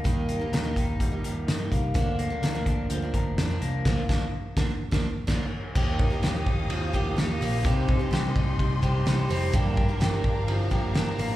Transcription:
<<
  \new Staff \with { instrumentName = "String section" } { \time 4/4 \key ees \lydian \tempo 4 = 127 << { r1 | r1 | r1 | <f'' ees'''>1 |
<ees'' c'''>1 | <f'' bes''>1 | } \\ { r1 | r1 | r1 | g'1~ |
g'1~ | g'1 | } >> }
  \new Staff \with { instrumentName = "Clean electric guitar" } { \time 4/4 \key ees \lydian <ees g bes ees' bes'>8 bes8 bes'8 ees'8 g8 bes'8 ees'8 bes8 | d8 bes8 bes'8 d'8 f8 bes'8 d'8 bes8 | r1 | <ees g'>8 ees'8 g'8 ees'8 f8 g'8 ees'8 bes8 |
<c g'>8 ees'8 g'8 ees'8 g8 g'8 ees'8 c'8 | <g, g'>8 d'8 g'8 d'8 f8 g'8 d'8 bes8 | }
  \new Staff \with { instrumentName = "Twelve-string acoustic guitar" } { \time 4/4 \key ees \lydian <ees g bes ees'>8. <g bes ees'>8 <ees g bes ees'>4 <g bes ees'>4 <g bes ees'>8. | <d f bes d'>8. <f bes d'>8 <d f bes d'>4 <f bes d'>4 <f bes d'>8. | <d f bes d'>8 <f bes d'>8 r8 <d f bes d'>8 r16 <f bes d'>8 r16 <f bes d'>8 r8 | <ees f bes ees' g'>8. <bes ees' g'>16 <f bes ees' g'>4. <f bes ees' g'>8 <f bes ees' g'>8 <f bes ees' g'>8 |
<c g c' ees' g'>8. <c' ees' g'>16 <g c' ees' g'>4. <g c' ees' g'>8 <g c' ees' g'>8 <g c' ees' g'>8 | <g, d f bes d' bes'>8. <f bes d' bes'>16 <f bes d' bes'>4. <f bes d' bes'>8 <f bes d' bes'>8 <f bes d' bes'>8 | }
  \new Staff \with { instrumentName = "Picked electric bass" } { \clef bass \time 4/4 \key ees \lydian ees,4 ees,8 ees,8 ees,8 ees,8 g,8 c,8 | d,4 d,8 d,8 d,8 d,8 f,8 c,8 | d,8 d,8 r8 d,8 r16 d,8 r16 d,8 r8 | ees,4 ees,8 ees,8 ees,8 ees,8 ees,8 bes,,8 |
c,4 c,8 c,8 c,8 c,8 c,8 f,,8 | g,,4 g,,8 g,,8 g,,8 g,,8 g,,8 a,,8 | }
  \new DrumStaff \with { instrumentName = "Drums" } \drummode { \time 4/4 <hh bd>8 hh8 <hh sn>8 <hh bd>8 <hh bd>8 hh8 <hh sn>8 <hh bd>8 | <hh bd>8 hh8 <hh sn>8 <hh bd>8 hh8 <hh bd>8 <hh sn>8 hh8 | <cymc bd sn>8 <bd sn>8 r8 <bd sn>8 r16 <bd sn>8. <cymc bd sn>4 | <cymc bd>8 <bd cymr>8 <cymr sn>8 <bd cymr>8 cymr8 <bd cymr>8 <cymr sn>8 <hho cymr>8 |
<hhp bd cymr>8 <bd cymr>8 <cymr sn>8 <bd cymr>8 <bd cymr>8 <bd cymr>8 <cymr sn>8 <hho cymr>8 | <hhp bd cymr>8 <bd cymr>8 <cymr sn>8 <bd cymr>8 cymr8 <bd cymr>8 <cymr sn>8 <hho cymr>8 | }
>>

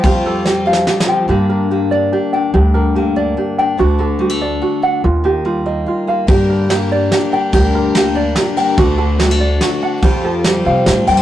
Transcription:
<<
  \new Staff \with { instrumentName = "Ukulele" } { \time 3/4 \key g \minor \tempo 4 = 144 <g' f'' g''>8 a'8 g'8 f''8 g'8 g''8 | g'8 bes'8 g'8 d''8 g'8 g''8 | g'8 bes'8 g'8 d''8 g'8 g''8 | fis'8 a'8 fis'8 d''8 fis'8 fis''8 |
f'8 g'8 f'8 ees''8 f'8 f''8 | g'8 bes'8 g'8 d''8 g'8 g''8 | g'8 bes'8 g'8 d''8 g'8 g''8 | fis'8 a'8 fis'8 d''8 fis'8 fis''8 |
g'8 a'8 g'8 f''8 g'8 g''8 | }
  \new Staff \with { instrumentName = "Twelve-string acoustic guitar" } { \time 3/4 \key g \minor <f a c' f' g'>4 <a c' f' g'>8 <c' f' g'>8 <a c' f' g'>8 <c' f' g'>8 | r2. | r2. | r2. |
r2. | <g, d g bes g' bes'>4 <g bes g' bes'>4 <g bes g' bes'>8 <g bes g' bes'>8 | <g, d g bes g' bes'>4 <g bes g' bes'>4 <g bes g' bes'>8 <g bes g' bes'>8 | <d a d' fis' a'>4 <a d' fis' a'>4 <a d' fis' a'>4 |
<f a c' f' g'>4 <a c' f' g'>8 <c' f' g'>8 <a c' f' g'>4 | }
  \new Staff \with { instrumentName = "Steel-string acoustic guitar" } { \time 3/4 \key g \minor << { g8 g8 c'4 g4 | <d bes d'>4 bes8 d'8 d'8 d'8 | r4 bes8 d'8 d'8 d'8 | <d a d' fis'>4 g16 a16 d'8 fis'8 d'8 |
r4 g8 bes8 f'8 bes8~ | bes4 bes8 d'8 d'8 d'8 | r4 bes8 d'8 d'8 d'8 | <d a d' fis'>4 g16 a16 d'8 fis'8 d'8 |
r4 g8 c'8 d'8 bes16 c'16 | } \\ { f,4. f4 f8 | g,8 d2~ d8 | g,8 d2~ d8 | d,8 d2~ d8 |
ees,8 ees2~ ees8 | g,8 d2~ d8 | g,8 d2~ d8 | d,8 d2~ d8 |
f,8 f2~ f8 | } >> }
  \new Staff \with { instrumentName = "Upright bass" } { \clef bass \time 3/4 \key g \minor f,2 r4 | g,2 r4 | d,2 r4 | d,2 r4 |
ees,2 r4 | g,2 r4 | d,2 r4 | d,2 r4 |
f,4. c8 a,8 g,8 | }
  \new DrumStaff \with { instrumentName = "Drums" } \drummode { \time 3/4 <bd cymr>4 \tuplet 3/2 { sn8 r8 sn8 sn8 sn8 r8 } | r4 r4 r4 | r4 r4 r4 | r4 r4 r4 |
r4 r4 r4 | <bd cymr>4 <cymr sn>4 <cymr sn>4 | <bd cymr>4 <cymr sn>4 <cymr sn>8 cymr8 | <bd cymr>4 <cymr sn>4 <cymr sn>4 |
<bd cymr>4 <cymr sn>4 <cymr sn>8 cymr8 | }
>>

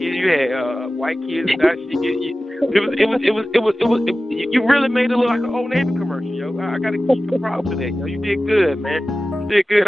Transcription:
\new Staff \with { instrumentName = "FM electric piano" } { \time 4/4 \key aes \major \tempo 4 = 126 << { r1 | r1 | r1 | r1 |
r2 r8 bes''8 aes''8 ees''8 | } \\ { <c' ees' g' aes'>2.~ <c' ees' g' aes'>8 r8 | <des' f' ges' bes'>1 | <bes ees' aes' bes'>2. <bes ees' aes' bes'>4 | <f c' ees' g' aes'>1 |
<f, aes des' f' aes'>2. <f, aes des' f' aes'>4 | } >> }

